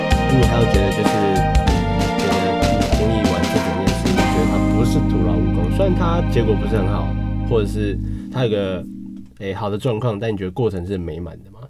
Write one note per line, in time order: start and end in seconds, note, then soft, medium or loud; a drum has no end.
0.00 0.11 D#3 medium
0.00 0.11 G3 soft
0.00 0.11 A#3 medium
0.00 1.64 C4 medium
0.00 1.64 A#4 medium
0.00 1.69 A#4 medium
0.00 1.69 C5 medium
0.00 1.64 D#5 loud
0.11 0.36 A#1 medium
0.11 0.39 D#3 soft
0.11 0.39 G3 soft
0.11 0.40 A#3 medium
0.11 0.70 G5 loud
0.11 kick loud
0.11 snare soft
0.11 closed hi-hat medium
0.11 muted conga soft
0.11 high conga medium
0.11 low conga medium
0.29 closed hi-hat soft
0.43 0.67 A#1 medium
0.43 kick medium
0.43 closed hi-hat medium
0.43 muted conga soft
0.43 high conga medium
0.61 closed hi-hat soft
0.73 0.88 G#1 medium
0.73 1.06 D#5 medium
0.73 kick medium
0.73 closed hi-hat medium
0.92 closed hi-hat medium
1.05 1.25 D#4 medium
1.05 1.25 G4 medium
1.05 1.26 A#4 medium
1.05 1.34 G5 medium
1.05 snare loud
1.05 high conga medium
1.35 1.61 G#1 medium
1.35 1.68 G5 medium
1.35 closed hi-hat medium
1.35 low conga medium
1.55 kick medium
1.55 closed hi-hat medium
1.67 2.06 G1 medium
1.67 2.58 F3 medium
1.67 2.58 A#3 medium
1.67 2.90 D4 medium
1.67 2.58 A4 soft
1.67 2.90 A#4 medium
1.67 2.90 F5 medium
1.67 2.26 A5 loud
1.67 kick loud
1.67 snare medium
1.67 low conga medium
1.99 snare medium
1.99 high conga medium
2.18 muted fingered electric bass stroke soft
2.18 snare medium
2.29 2.50 D4 medium
2.29 2.50 F4 medium
2.29 2.51 A#4 medium
2.29 2.62 F5 medium
2.29 snare medium
2.29 muted conga soft
2.29 high conga medium
2.60 2.86 F1 medium
2.60 2.93 D5 medium
2.60 snare medium
2.60 muted conga soft
2.60 high conga medium
2.60 low conga medium
2.80 snare medium
2.91 3.17 C2 medium
2.91 3.36 E3 medium
2.91 3.36 G3 soft
2.91 3.36 A#3 medium
2.91 4.15 E4 medium
2.91 4.15 C5 medium
2.91 3.50 E5 medium
2.91 4.15 G5 medium
2.91 kick medium
2.91 snare medium
2.91 muted conga soft
2.91 high conga medium
3.24 3.38 E2 medium
3.24 snare medium
3.24 muted conga soft
3.43 snare medium
3.55 3.75 C4 medium
3.55 3.75 E4 medium
3.55 3.76 A#4 medium
3.55 snare loud
3.55 muted conga soft
3.55 high conga medium
3.87 4.10 A#1 medium
3.87 snare medium
3.87 muted conga soft
3.87 low conga medium
4.05 snare medium
4.11 8.10 G3 medium
4.15 8.14 G#1 medium
4.15 8.13 A#3 medium
4.15 8.17 D#4 medium
4.15 7.43 D#4 medium
4.15 8.18 G4 medium
4.15 7.44 C5 medium
4.15 7.44 G5 medium
4.15 snare medium
4.15 open hi-hat medium
4.15 high conga medium
4.21 8.15 C4 medium
4.21 8.20 C5 medium
4.26 8.18 D#4 medium